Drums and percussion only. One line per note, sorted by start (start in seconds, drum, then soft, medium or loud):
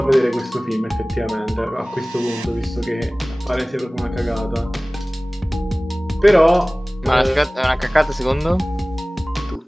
0.13 snare loud
0.13 clap loud
0.13 closed hi-hat medium
0.33 closed hi-hat medium
0.39 closed hi-hat medium
0.46 closed hi-hat soft
0.52 closed hi-hat medium
0.71 closed hi-hat medium
0.90 kick loud
0.90 closed hi-hat medium
1.10 kick medium
1.10 closed hi-hat medium
1.29 closed hi-hat medium
1.48 kick medium
1.48 closed hi-hat medium
2.44 kick loud
2.44 closed hi-hat medium
2.64 kick loud
2.64 closed hi-hat medium
2.83 closed hi-hat medium
3.02 kick medium
3.02 closed hi-hat medium
3.21 snare loud
3.21 clap loud
3.21 closed hi-hat medium
3.40 closed hi-hat medium
3.47 closed hi-hat medium
3.53 closed hi-hat soft
3.60 closed hi-hat medium
3.79 closed hi-hat medium
3.98 kick loud
3.98 closed hi-hat medium
4.17 kick loud
4.17 open hi-hat medium
4.37 closed hi-hat medium
4.56 kick medium
4.56 closed hi-hat medium
4.75 snare loud
4.75 clap loud
4.75 closed hi-hat medium
4.94 cross-stick loud
4.94 closed hi-hat medium
5.01 closed hi-hat medium
5.07 closed hi-hat soft
5.13 closed hi-hat medium
5.33 closed hi-hat medium
5.42 kick loud
5.52 kick loud
5.52 closed hi-hat medium
5.71 kick loud
5.71 closed hi-hat medium
5.90 closed hi-hat medium
6.10 kick medium
6.10 closed hi-hat medium
6.29 snare loud
6.29 clap loud
6.29 closed hi-hat medium
6.48 closed hi-hat medium
6.55 closed hi-hat medium
6.61 closed hi-hat soft
6.67 closed hi-hat medium
6.87 closed hi-hat medium
7.06 kick loud
7.06 closed hi-hat medium
7.25 kick loud
7.25 open hi-hat medium
7.44 closed hi-hat medium
7.64 kick medium
7.64 closed hi-hat medium
7.82 snare loud
7.82 clap loud
7.82 closed hi-hat medium
8.02 cross-stick loud
8.02 closed hi-hat medium
8.12 closed hi-hat medium
8.21 closed hi-hat medium
8.31 kick medium
8.41 closed hi-hat medium
8.50 kick loud
8.60 kick loud
8.60 closed hi-hat medium
8.79 kick medium
8.79 closed hi-hat medium
8.98 closed hi-hat medium
9.17 kick medium
9.17 closed hi-hat medium
9.36 snare loud
9.36 clap loud
9.36 closed hi-hat medium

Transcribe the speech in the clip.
a vedere questo film effettivamente a questo punto, visto che appare sia proprio una cagata. Però Ma eh, è una cacata secondo? Tutti.